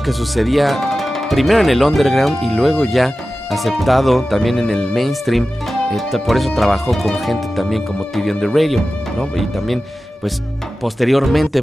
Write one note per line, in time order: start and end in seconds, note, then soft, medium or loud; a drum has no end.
0.00 0.50 C2 medium
0.00 1.38 D2 medium
0.06 0.12 D4 medium
0.06 darbuka ka soft
0.13 0.20 D4 soft
0.21 0.27 D4 soft
0.21 darbuka ka soft
0.29 0.35 D4 soft
0.36 0.43 D4 soft
0.36 darbuka ka soft
0.46 0.51 D4 soft
0.53 0.59 D4 medium
0.60 0.65 D4 soft
0.66 0.91 C4 loud
0.66 0.71 D4 medium
0.66 1.01 C5 medium
0.66 darbuka tek medium
0.66 frame drum medium
0.72 0.80 D4 medium
0.72 darbuka ka medium
0.82 0.86 D4 medium
0.82 darbuka tek medium
0.87 0.91 D4 medium
0.87 darbuka ka medium
0.92 0.99 D#4 medium
0.99 1.30 D4 medium
0.99 1.30 D5 medium
0.99 darbuka tek medium
1.07 darbuka ka medium
1.15 darbuka tek medium
1.23 darbuka ka loud
1.29 1.84 D2 medium
1.29 1.38 D#4 medium
1.29 1.43 D#5 medium
1.29 darbuka dum medium
1.29 frame drum medium
1.36 1.44 F4 medium
1.43 1.64 D#4 medium
1.43 1.63 D#5 medium
1.47 darbuka ka soft
1.55 1.62 G4 medium
1.62 1.95 F4 medium
1.62 1.96 F5 medium
1.62 darbuka tek medium
1.62 frame drum medium
1.93 2.99 F2 medium
1.93 2.26 G4 medium
1.93 2.29 G5 medium
1.93 darbuka dum medium
1.93 frame drum medium
2.27 3.46 F4 medium
2.27 3.18 F5 medium
2.41 darbuka ka soft
2.71 darbuka ka soft
3.19 3.66 F5 medium
3.19 darbuka tek medium
3.19 frame drum medium
3.34 darbuka ka soft
3.51 3.57 D#4 medium
3.58 3.64 D4 medium
3.65 3.81 D#4 medium
3.65 3.82 D#5 medium
3.65 darbuka ka soft
3.79 4.41 D2 medium
3.79 5.59 D4 medium
3.79 5.68 D5 medium
3.79 frame drum medium
3.79 darbuka dum medium
3.96 darbuka ka soft
4.11 darbuka tek medium
4.11 frame drum medium
4.41 4.68 A1 medium
4.41 darbuka dum medium
4.41 frame drum medium
4.89 darbuka ka soft
5.20 darbuka ka soft
5.35 5.62 A1 medium
5.61 5.67 D4 medium
5.66 5.98 C4 medium
5.66 5.99 C5 medium
5.66 darbuka tek medium
5.66 frame drum medium
5.81 darbuka ka soft
5.97 6.27 D4 medium
5.97 6.09 D5 medium
6.07 6.15 D#5 medium
6.12 6.32 D5 medium
6.12 darbuka ka soft
6.28 6.82 D2 loud
6.28 6.61 D#4 medium
6.28 6.62 D#5 medium
6.28 darbuka dum medium
6.28 frame drum medium
6.44 darbuka ka soft
6.59 6.93 F4 medium
6.59 6.93 F5 medium
6.59 darbuka tek medium
6.90 7.96 F2 medium
6.90 6.99 D#4 medium
6.90 7.26 D#5 medium
6.90 darbuka dum medium
6.90 frame drum medium
6.99 7.06 F4 medium
7.08 7.23 D#4 medium
7.15 7.22 C4 medium
7.23 10.59 D4 medium
7.23 10.64 D5 medium
7.37 darbuka ka soft
7.68 darbuka ka soft
8.14 darbuka tek medium
8.14 frame drum medium
8.29 darbuka ka soft
8.76 9.38 D2 loud
8.76 darbuka dum medium
8.76 frame drum loud
8.91 darbuka ka soft
9.06 darbuka tek medium
9.06 frame drum medium
9.37 9.65 A1 loud
9.37 darbuka dum medium
9.37 frame drum medium
9.53 darbuka ka soft
9.84 darbuka ka soft
10.00 darbuka ka soft
10.16 darbuka ka soft
10.31 10.58 A1 medium
10.62 darbuka tek medium
10.62 frame drum medium
10.78 darbuka ka soft
11.09 darbuka ka soft
11.24 11.47 D2 medium
11.24 11.47 A#3 medium
11.24 11.47 A#4 medium
11.24 darbuka dum medium
11.24 frame drum medium